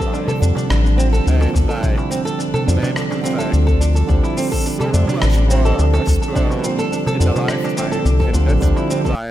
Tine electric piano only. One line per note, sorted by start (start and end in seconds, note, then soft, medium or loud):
0.00 0.37 D3 medium
0.00 0.39 F3 medium
0.00 0.37 G3 medium
0.00 0.38 C4 medium
0.40 0.94 D3 medium
0.40 0.95 F3 medium
0.40 0.94 G3 medium
0.40 0.95 C4 medium
0.96 1.79 D3 medium
0.96 1.79 G3 medium
0.96 1.80 C4 medium
1.00 1.81 F4 medium
1.81 2.63 D3 medium
1.81 2.64 G3 medium
1.81 2.65 C4 medium
1.85 2.65 F3 loud
2.66 3.20 D3 medium
2.66 3.22 F3 medium
2.66 3.21 G3 medium
2.66 3.21 C4 medium
3.22 4.05 D3 medium
3.22 4.05 G3 medium
3.22 4.06 C4 medium
3.22 4.07 F4 medium
4.07 4.90 D3 medium
4.07 4.90 G3 medium
4.07 4.91 C4 medium
4.11 4.92 F3 loud
4.93 5.47 D3 medium
4.93 5.48 F3 medium
4.93 5.47 G3 medium
4.93 5.47 C4 medium
5.48 6.31 D3 medium
5.48 6.32 G3 medium
5.48 6.32 C4 medium
5.53 6.33 F4 medium
6.33 7.16 D3 medium
6.33 7.17 G3 medium
6.33 7.17 C4 medium
6.37 7.18 F3 loud
7.19 7.73 D3 medium
7.19 7.74 F3 medium
7.19 7.73 G3 medium
7.19 7.74 C4 medium
8.33 8.58 D3 medium
8.33 8.59 G3 medium
8.33 8.59 C4 medium
8.33 8.59 F4 medium
8.60 9.15 D3 medium
8.60 9.15 F3 loud
8.60 9.15 G3 medium
8.60 9.15 C4 medium